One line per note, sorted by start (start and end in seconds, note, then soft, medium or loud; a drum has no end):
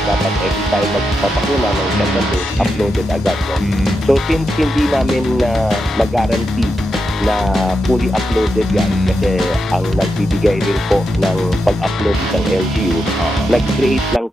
0.00 1.11 G#2 medium
0.00 1.11 D#3 loud
0.00 1.13 G#3 loud
0.00 0.21 G#3 medium
0.00 1.11 C4 medium
0.00 1.11 D#4 medium
0.00 1.14 G#4 loud
0.05 0.20 G#1 medium
0.05 0.19 G#2 medium
0.05 0.20 D#3 medium
0.13 kick medium
0.20 0.36 G#2 medium
0.20 0.35 G#2 medium
0.20 0.35 D#3 medium
0.20 0.36 G#3 loud
0.20 snare loud
0.20 open hi-hat medium
0.35 0.49 G#1 medium
0.35 0.50 G#2 medium
0.35 0.51 D#3 medium
0.35 0.52 G#3 loud
0.35 kick loud
0.51 0.65 G#1 medium
0.51 0.67 G#2 loud
0.51 0.66 D#3 loud
0.51 0.66 G#3 loud
0.51 kick loud
0.51 open hi-hat medium
0.66 0.80 F#1 medium
0.66 0.80 G#2 medium
0.66 0.81 D#3 medium
0.66 0.83 G#3 medium
0.66 kick medium
0.82 0.96 F#1 medium
0.82 0.96 G#2 medium
0.82 0.96 D#3 loud
0.82 0.96 G#3 loud
0.82 snare loud
0.82 open hi-hat medium
0.96 1.11 C2 medium
0.96 1.10 G#2 medium
0.96 1.11 D#3 medium
0.96 1.12 G#3 medium
1.11 1.26 C#1 medium
1.11 1.28 C#2 loud
1.11 2.33 C#2 medium
1.11 1.27 G#2 loud
1.11 2.34 G#2 medium
1.11 1.27 C#3 loud
1.11 2.34 C#3 medium
1.11 2.34 G#3 medium
1.11 2.35 E4 loud
1.11 kick loud
1.11 open hi-hat medium
1.27 1.41 G#1 medium
1.27 1.40 C#2 medium
1.27 1.41 G#2 medium
1.27 1.42 C#3 medium
1.35 kick medium
1.41 1.56 C#1 medium
1.41 1.58 C#2 medium
1.41 1.57 G#2 medium
1.41 1.56 C#3 loud
1.41 snare loud
1.41 open hi-hat medium
1.57 1.72 C#1 medium
1.57 1.71 C#2 medium
1.57 1.71 G#2 medium
1.57 1.72 C#3 loud
1.57 kick medium
1.72 1.87 C#1 medium
1.72 1.87 C#2 loud
1.72 1.87 G#2 loud
1.72 1.86 C#3 loud
1.72 kick loud
1.72 snare medium
1.87 2.02 C#1 medium
1.87 2.01 C#2 medium
1.87 2.02 G#2 medium
1.87 2.03 C#3 medium
1.87 snare medium
2.02 2.33 C#1 medium
2.02 2.19 C#2 medium
2.02 2.17 G#2 medium
2.02 2.16 C#3 loud
2.02 snare medium
2.18 2.32 C#2 medium
2.18 2.32 G#2 medium
2.18 2.33 C#3 medium
2.18 snare loud
2.33 2.45 C#1 medium
2.33 2.48 C#2 medium
2.33 2.48 G#2 medium
2.33 2.49 C#3 loud
2.33 kick loud
2.33 crash loud
2.49 2.61 C#1 medium
2.49 2.63 C#2 medium
2.49 2.64 G#2 medium
2.49 open hi-hat medium
2.57 kick medium
2.64 2.76 C#1 medium
2.64 2.78 C#2 medium
2.64 2.78 G#2 medium
2.64 snare loud
2.64 open hi-hat medium
2.79 2.91 C#1 medium
2.79 2.93 C#2 medium
2.79 2.94 G#2 medium
2.79 open hi-hat medium
2.95 3.06 C#1 medium
2.95 3.09 C#2 medium
2.95 3.09 G#2 medium
2.95 kick loud
2.95 open hi-hat medium
3.10 3.22 C#1 medium
3.10 3.24 C#2 medium
3.10 3.25 G#2 medium
3.10 kick medium
3.10 open hi-hat medium
3.25 3.37 C#1 medium
3.25 3.39 C#2 medium
3.25 3.40 G#2 medium
3.25 3.41 C#3 medium
3.25 snare loud
3.25 open hi-hat medium
3.40 3.52 C#1 medium
3.40 3.55 C#2 medium
3.40 3.56 G#2 loud
3.40 3.56 C#3 loud
3.40 kick medium
3.40 open hi-hat medium
3.56 3.68 C#1 medium
3.56 3.70 C#2 medium
3.56 3.71 G#2 medium
3.56 kick medium
3.56 open hi-hat medium
3.72 3.83 C#1 medium
3.72 3.86 C#2 medium
3.72 3.86 G#2 medium
3.72 open hi-hat medium
3.79 kick medium
3.86 3.99 C#1 medium
3.86 4.01 C#2 medium
3.86 4.01 G#2 medium
3.86 snare loud
3.86 open hi-hat medium
4.01 4.14 C#1 medium
4.01 4.16 C#2 medium
4.01 4.16 G#2 medium
4.01 open hi-hat medium
4.16 4.28 G#1 medium
4.16 4.32 G#2 loud
4.16 4.32 D#3 loud
4.16 4.32 G#3 loud
4.16 kick loud
4.16 open hi-hat medium
4.31 4.44 G#1 medium
4.31 4.47 G#2 medium
4.31 4.47 D#3 medium
4.31 kick medium
4.31 open hi-hat medium
4.47 4.60 A1 medium
4.47 4.63 A2 medium
4.47 4.63 E3 medium
4.47 4.64 A3 loud
4.47 snare loud
4.47 open hi-hat medium
4.62 4.75 A1 medium
4.62 4.78 A2 medium
4.62 4.79 E3 loud
4.62 4.79 A3 loud
4.62 kick medium
4.62 open hi-hat medium
4.78 4.90 C#1 medium
4.78 4.93 C#2 loud
4.78 4.94 G#2 medium
4.78 4.94 C#3 medium
4.78 kick loud
4.78 open hi-hat medium
4.94 5.06 C#1 medium
4.94 5.08 C#2 medium
4.94 5.08 G#2 medium
4.94 open hi-hat medium
5.01 kick medium
5.08 5.21 C#1 medium
5.08 5.23 C#2 medium
5.08 5.23 G#2 medium
5.08 snare loud
5.08 open hi-hat medium
5.24 5.36 C#1 medium
5.24 5.38 C#2 medium
5.24 5.38 G#2 medium
5.24 open hi-hat medium
5.39 5.51 C#1 medium
5.39 5.54 C#2 medium
5.39 5.54 G#2 medium
5.39 kick loud
5.39 open hi-hat medium
5.55 5.67 C#1 medium
5.55 5.69 C#2 medium
5.55 5.69 G#2 medium
5.55 kick medium
5.55 open hi-hat medium
5.70 5.82 C#1 medium
5.70 5.84 C#2 medium
5.70 5.86 G#2 medium
5.70 5.86 C#3 medium
5.70 snare loud
5.70 open hi-hat medium
5.86 5.97 C#1 medium
5.86 6.00 C#2 medium
5.86 6.00 G#2 medium
5.86 6.01 C#3 loud
5.86 kick medium
5.86 open hi-hat medium
6.01 6.13 C#1 medium
6.01 6.15 C#2 medium
6.01 6.15 G#2 medium
6.01 kick medium
6.01 open hi-hat medium
6.17 6.28 C#1 medium
6.17 6.31 C#2 medium
6.17 6.31 G#2 medium
6.17 open hi-hat medium
6.24 kick medium
6.32 6.43 C#1 medium
6.32 6.46 C#2 medium
6.32 6.46 G#2 medium
6.32 snare loud
6.32 open hi-hat medium
6.47 6.59 C#1 medium
6.47 6.61 C#2 medium
6.47 6.61 G#2 medium
6.47 open hi-hat medium
6.62 6.74 C#1 medium
6.62 6.77 C#2 medium
6.62 6.77 G#2 medium
6.62 kick loud
6.62 open hi-hat medium
6.78 6.89 F#1 medium
6.78 6.92 C#2 medium
6.78 6.91 G#2 medium
6.78 kick medium
6.78 open hi-hat medium
6.93 7.05 G#1 medium
6.93 7.07 G#2 medium
6.93 7.08 D#3 medium
6.93 7.08 G#3 loud
6.93 snare loud
6.93 open hi-hat medium
7.08 7.24 G#1 medium
7.08 7.23 G#2 medium
7.08 7.23 D#3 medium
7.08 7.24 G#3 medium
7.08 kick medium
7.08 open hi-hat medium
7.24 7.35 B1 medium
7.24 7.38 B2 medium
7.24 7.39 F#3 medium
7.24 7.39 B3 loud
7.24 kick medium
7.24 open hi-hat medium
7.39 7.51 B1 medium
7.39 7.53 B2 medium
7.39 7.54 F#3 medium
7.39 open hi-hat medium
7.47 kick medium
7.54 7.66 B1 medium
7.54 7.68 B2 medium
7.54 7.68 F#3 medium
7.54 snare loud
7.54 open hi-hat medium
7.69 7.81 B1 medium
7.69 7.83 B2 medium
7.69 7.83 F#3 medium
7.69 open hi-hat medium
7.84 7.97 B1 medium
7.84 7.98 B2 medium
7.84 7.98 F#3 medium
7.84 kick loud
7.84 open hi-hat medium
7.99 8.12 B1 medium
7.99 8.13 B2 medium
7.99 8.14 F#3 medium
7.99 kick medium
7.99 open hi-hat medium
8.15 8.28 B1 medium
8.15 8.29 B2 loud
8.15 8.29 F#3 medium
8.15 8.30 B3 medium
8.15 snare loud
8.15 open hi-hat medium
8.30 8.43 B1 medium
8.30 8.44 B2 medium
8.30 8.45 F#3 loud
8.30 8.46 B3 medium
8.30 kick medium
8.30 open hi-hat medium
8.45 8.58 B1 medium
8.45 8.60 B2 medium
8.45 8.60 F#3 medium
8.45 kick medium
8.45 open hi-hat medium
8.61 8.74 B1 medium
8.61 8.75 B2 medium
8.61 8.75 F#3 medium
8.61 open hi-hat medium
8.70 kick medium
8.76 8.89 B1 medium
8.76 8.90 B2 medium
8.76 8.91 F#3 medium
8.76 snare loud
8.76 open hi-hat medium
8.91 9.04 B1 medium
8.91 9.05 B2 medium
8.91 9.05 F#3 medium
8.91 open hi-hat medium
9.06 9.20 B1 medium
9.06 9.21 B2 medium
9.06 9.21 F#3 medium
9.06 kick loud
9.06 open hi-hat medium
9.23 9.35 B1 medium
9.23 9.37 B2 medium
9.23 9.37 F#3 medium
9.23 kick medium
9.23 open hi-hat medium
9.38 9.50 G#1 medium
9.38 9.53 B2 medium
9.38 9.53 F#3 loud
9.38 9.54 B3 loud
9.38 snare loud
9.38 open hi-hat medium
9.53 9.66 A1 medium
9.53 9.67 A2 medium
9.53 9.67 E3 medium
9.53 9.69 A3 loud
9.53 kick loud
9.53 open hi-hat medium
9.68 9.80 A1 loud
9.68 9.83 A2 medium
9.68 9.83 E3 medium
9.68 open hi-hat medium
9.84 9.96 A1 medium
9.84 9.98 A2 medium
9.84 9.99 E3 medium
9.84 open hi-hat medium
9.93 kick medium
10.00 10.12 A1 medium
10.00 10.14 A2 medium
10.00 10.14 E3 medium
10.00 snare loud
10.00 open hi-hat medium
10.16 10.27 A1 medium
10.16 10.30 A2 medium
10.16 10.30 E3 medium
10.16 open hi-hat medium
10.31 10.42 A1 medium
10.31 10.45 A2 medium
10.31 10.45 E3 medium
10.31 kick loud
10.31 open hi-hat medium
10.46 10.57 A1 medium
10.46 10.59 A2 medium
10.46 10.60 E3 medium
10.46 kick medium
10.46 open hi-hat medium
10.60 10.72 A1 medium
10.60 10.75 A2 medium
10.60 10.76 E3 medium
10.60 10.76 A3 medium
10.60 snare loud
10.60 open hi-hat medium
10.76 10.88 A1 medium
10.76 10.91 A2 medium
10.76 10.92 E3 medium
10.76 10.92 A3 medium
10.76 kick medium
10.76 open hi-hat medium
10.91 11.03 A1 medium
10.91 11.06 A2 medium
10.91 11.06 E3 medium
10.91 kick medium
10.91 open hi-hat medium
11.06 11.19 A1 medium
11.06 11.21 A2 medium
11.06 11.21 E3 medium
11.06 open hi-hat medium
11.15 kick medium
11.22 11.34 A1 medium
11.22 11.37 A2 medium
11.22 11.37 E3 medium
11.22 snare loud
11.22 open hi-hat medium
11.37 11.49 A1 medium
11.37 11.52 A2 medium
11.37 11.52 E3 medium
11.37 open hi-hat medium
11.52 11.64 A1 medium
11.52 11.67 A2 medium
11.52 11.67 E3 medium
11.52 kick loud
11.52 open hi-hat medium
11.68 11.80 A1 medium
11.68 11.82 A2 medium
11.68 11.83 E3 medium
11.68 kick medium
11.68 open hi-hat medium
11.83 11.96 A1 medium
11.83 11.97 A2 medium
11.83 11.98 E3 medium
11.83 11.99 A3 loud
11.83 snare medium
11.98 12.12 D#2 medium
11.98 12.13 A2 medium
11.98 12.14 E3 medium
11.98 12.14 A3 medium
11.98 floor tom medium
12.14 12.26 C#1 medium
12.14 12.28 C#2 medium
12.14 12.60 C#2 medium
12.14 12.28 G#2 medium
12.14 12.60 G#2 medium
12.14 12.60 C#3 medium
12.14 12.30 C#3 loud
12.14 12.59 G#3 medium
12.14 12.59 E4 medium
12.14 kick loud
12.14 open hi-hat medium
12.29 12.42 C#1 medium
12.29 12.44 C#2 medium
12.29 12.44 G#2 medium
12.29 open hi-hat medium
12.38 kick medium
12.45 12.57 C#1 medium
12.45 12.58 C#2 medium
12.45 12.59 G#2 medium
12.45 snare loud
12.45 open hi-hat medium
12.59 12.72 C#1 medium
12.59 12.74 C#2 medium
12.59 13.35 C#2 medium
12.59 12.74 G#2 medium
12.59 13.36 G#2 medium
12.59 13.37 C#3 medium
12.59 13.36 G#3 medium
12.59 13.36 E4 medium
12.59 open hi-hat medium
12.75 12.87 C#1 medium
12.75 12.89 C#2 medium
12.75 12.90 G#2 medium
12.75 kick loud
12.75 open hi-hat medium
12.90 13.02 C#1 medium
12.90 13.04 C#2 medium
12.90 13.05 G#2 medium
12.90 kick medium
12.90 open hi-hat medium
13.05 13.17 C#1 medium
13.05 13.20 C#2 medium
13.05 13.20 G#2 medium
13.05 13.21 C#3 loud
13.05 snare loud
13.05 open hi-hat medium
13.21 13.33 C#1 medium
13.21 13.34 C#2 medium
13.21 13.35 G#2 medium
13.21 13.37 C#3 loud
13.21 kick medium
13.21 open hi-hat medium
13.36 13.48 C#1 medium
13.36 13.49 C#2 medium
13.36 13.82 C#2 medium
13.36 13.50 G#2 medium
13.36 13.82 G#2 medium
13.36 13.82 C#3 loud
13.36 13.81 G#3 loud
13.36 13.80 E4 loud
13.36 kick medium
13.36 open hi-hat medium
13.51 13.64 C#1 medium
13.51 13.65 C#2 medium
13.51 13.66 G#2 medium
13.51 open hi-hat medium
13.60 kick medium
13.66 13.79 C#1 medium
13.66 13.81 C#2 medium
13.66 13.81 G#2 medium
13.66 snare loud
13.66 open hi-hat medium
13.81 13.95 G1 medium
13.81 13.97 C#2 medium
13.81 13.96 C#2 medium
13.81 13.96 G#2 medium
13.81 13.95 G#2 medium
13.81 13.97 C#3 medium
13.81 13.97 G#3 medium
13.81 13.97 E4 medium
13.81 open hi-hat medium
13.96 14.10 G#1 medium
13.96 14.16 G#2 loud
13.96 14.13 G#2 medium
13.96 14.16 D#3 loud
13.96 14.13 D#3 medium
13.96 14.16 G#3 loud
13.96 14.13 G#3 loud
13.96 kick loud
13.96 open hi-hat medium